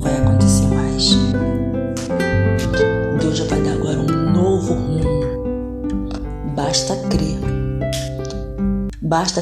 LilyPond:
\new Staff \with { instrumentName = "Nylon-string guitar" } { \time 6/8 \key c \major \tempo 4. = 53 << { r4 g'4 r4 | r4 a'4 r4 | r4 b'4 r4 | r4. e''4 r8 | } \\ { c8 g4 g8 e'8 c'8 | f,8 a4 a8 d'8 c8 | g,8 b4 b8 d'8 d8 | c8 g8 g'4 g'8 g8 | } >> }